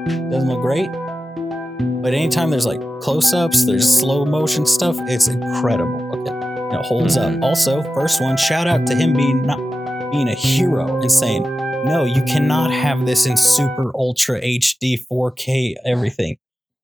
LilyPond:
<<
  \new Staff \with { instrumentName = "Handpan" } { \time 3/4 \tempo 4 = 104 << { g''16 r16 fis''8. g''8 e''8. g''8~ | g''16 r16 c''8. dis''8 b'8. g''8~ | g''16 r16 c''8. dis''8 b'8. g''8~ | g''16 g''8. r16 b'8 fis''16 fis''8 fis''8~ |
fis''16 g''8. r16 e''8 g''16 g''8 g''8~ | g''16 g''8. r16 b'8 fis''16 fis''8 fis''8~ | fis''16 g''8. r16 c''8 g''16 g''8 g''8~ | g''16 g''8. r16 b'8. fis''8 fis''8 | } \\ { e'8 r16 b'8 r16 b'8 r16 e'8 r16 | b8 r16 fis'8 r16 fis'8 r16 b8 r16 | b8 r16 fis'8 r16 fis'8 r16 b8 r16 | b8 r16 b'8 r16 fis'8 r16 b'8 r16 |
e'8 r16 e''8 r16 b'8 r16 e''8 r16 | b8 r16 b'8 r16 fis'8 r16 b'8 r16 | c'8 r16 c''8 r16 g'8 r16 c''8 r16 | b8 r16 b'8 r16 fis'8 r16 b'8 r16 | } >> }
  \new Staff \with { instrumentName = "Handpan" } { \clef bass \time 3/4 e8 r2 r8 | b,8 r2 r8 | b,8 r2 r8 | b,2 r4 |
e2 r4 | b,2 r4 | c2 r4 | b,2 r4 | }
>>